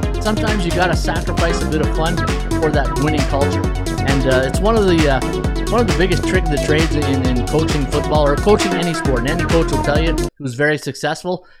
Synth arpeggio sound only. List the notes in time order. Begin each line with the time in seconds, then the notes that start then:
0.03 D#4
0.14 F4
0.25 F5
0.37 D#4
0.48 F4
0.59 F5
0.71 D#4
0.82 F4
0.93 F5
1.05 D#4
1.16 F4
1.27 F4
1.38 F4
1.50 G4
1.61 F4
1.83 E4
1.95 F#4
2.06 F#5
2.17 E4
2.29 F#4
2.40 F#5
2.51 E4
2.63 F#4
2.74 F#5
2.85 E4
2.96 F#4
3.08 F#5
3.19 E4
3.30 F#4
3.41 F#5
3.53 E4
3.64 F#4
3.75 F#5
3.86 E4
3.98 F#4
4.09 F#5
4.20 E4
4.31 F#4
4.43 F#5
4.54 E4
4.65 F#4
4.77 F#5
4.88 E4
4.99 F#4
5.11 F#5
5.22 E4
5.33 F#4
5.44 F#5
5.56 E4
5.67 F#4
5.78 F#5
5.89 E4
6.01 F#4
6.12 F#5
6.23 E4
6.35 F#4
6.46 F#5
6.57 E4
6.68 F#4
6.80 F#5
6.91 E4
7.02 F#4
7.14 F#5
7.25 E4
7.36 F#4
7.47 F#5
7.59 E4
7.70 F#4
7.81 F#5
7.92 E4
8.04 F#4
8.15 F#5
8.26 E4
8.38 F#4
8.49 F#5
8.60 E4
8.71 F#4
8.83 F#5
8.94 E4
9.05 D#4
9.17 F4
9.28 F4
9.39 D#4
9.50 F4
9.62 F4
9.73 D#4
9.84 F4
9.95 F4
10.07 D#4
10.18 F4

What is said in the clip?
Sometimes you got to sacrifice a bit of fun for that winning culture. And uh, it's one of the uh, one of the biggest trick of the trades in, in coaching football or coaching any sport, and any coach will tell you who's very successful,